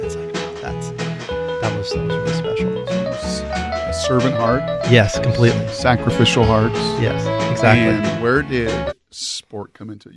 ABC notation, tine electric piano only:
X:1
M:4/4
L:1/16
Q:"Swing" 1/4=188
K:A
V:1 name="Tine electric piano"
G12 z4 | B2 B6 G2 B4 A2- | A2 B2 c2 ^d4- d3/2 d/2 f2 e2- | e2 d4 d2 e2 d2 e4 |
c12 B4 | A2 G2 G4 B2 c4 e2- | e6 z6 c2 d2 |]